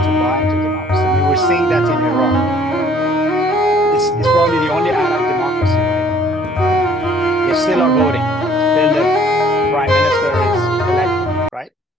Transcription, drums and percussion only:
0.42 tabla tin, tabla ge
0.65 tabla na
0.89 tabla na, tabla ge
1.13 tabla ge
1.37 tabla na, tabla ge
1.84 tabla na
2.31 tabla tin, tabla ge
2.78 tabla tin
3.02 tabla na
3.26 tabla tin
3.49 tabla na
3.73 tabla te
3.85 tabla te
3.97 tabla ke
4.09 tabla te
4.20 tabla tin, tabla ge
4.45 tabla na
4.67 tabla te
4.79 tabla te
4.91 tabla ke
5.03 tabla te
5.15 tabla na
5.62 tabla tin, tabla ge
6.09 tabla tin, tabla ge
6.33 tabla na
6.45 tabla ke
6.57 tabla na, tabla ge
6.81 tabla ge
7.03 tabla na, tabla ge
7.51 tabla na
7.98 tabla tin, tabla ge
8.45 tabla tin
8.92 tabla tin
9.16 tabla na
9.40 tabla na
9.64 tabla ke
9.87 tabla tin, tabla ge
10.10 tabla na
10.22 tabla ke
10.34 tabla na, tabla ge
10.58 tabla te
10.80 tabla na, tabla ge
11.03 tabla ge
11.26 tabla tin, tabla ge

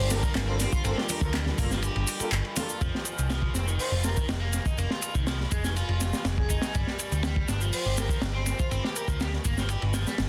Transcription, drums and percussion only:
0.10 snare, open hi-hat, ride, shaker
0.23 kick, shaker
0.35 snare, clap, ride, shaker
0.60 snare, open hi-hat, ride, shaker
0.72 kick, shaker
0.84 ride, shaker
0.98 snare
1.09 open hi-hat, ride, high conga, shaker
1.21 kick, shaker
1.34 snare, clap, ride, shaker
1.46 snare, high conga
1.58 kick, open hi-hat, ride, low conga, shaker
1.71 snare, shaker
1.82 ride, shaker
1.96 ride
2.07 open hi-hat, ride, shaker
2.20 ride, shaker
2.32 clap, ride, shaker
2.45 ride
2.56 snare, open hi-hat, ride, high conga, shaker
2.69 shaker
2.81 kick, ride, shaker
2.95 snare
3.05 ride, shaker
3.18 ride, shaker
3.30 snare, ride, shaker
3.42 kick
3.55 snare, ride, shaker
3.68 shaker
3.79 open hi-hat, shaker
4.04 snare, ride, shaker
4.17 kick, shaker
4.29 snare, ride, shaker
4.53 snare, ride, shaker
4.66 kick, shaker
4.78 ride, shaker
4.90 snare
5.02 ride, shaker
5.15 kick, shaker
5.27 snare, ride, shaker
5.40 snare
5.52 kick, ride, shaker
5.64 snare, shaker
5.76 ride, shaker
5.89 ride
6.01 snare, ride, shaker
6.13 snare, shaker
6.25 snare, ride, shaker
6.38 kick
6.50 kick, ride, shaker
6.62 snare, ride, shaker
6.75 kick, ride, shaker
6.87 snare
6.99 ride, shaker
7.12 ride, shaker
7.23 snare, ride, shaker
7.36 kick
7.48 snare, ride, shaker
7.61 shaker
7.73 open hi-hat, shaker
7.98 snare, ride, shaker
8.09 kick, shaker
8.22 snare, ride, shaker
8.46 snare, ride, shaker
8.59 kick, shaker
8.71 ride, shaker
8.84 snare
8.96 ride, shaker
9.08 kick, shaker
9.20 snare, ride, shaker
9.33 snare
9.45 kick, ride, shaker
9.58 snare, shaker
9.69 ride, shaker
9.82 ride
9.94 snare, ride, shaker
10.07 snare, shaker
10.18 snare, ride, shaker

